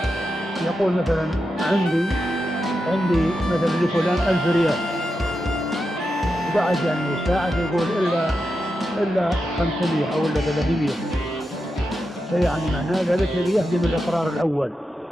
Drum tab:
CC |x---x---x---x---|x---x---x---x---|x---x---x---x---|x---x---x---x---|
HH |----------------|----------------|----------------|----------------|
SD |----o-------o---|----o-------o---|----o-------o---|----o-------o---|
BD |o-------o-o-----|o-------o-o-----|o-------o-o-----|o-------o-o-----|

CC |x---x---x---x---|x---------------|----------------|
HH |----------------|----o---o---o---|o---o---o---o---|
SD |----o-------o-oo|----o-------o---|----o-------o---|
BD |o-------o-o-----|o-o---o----o----|o-o---o----o----|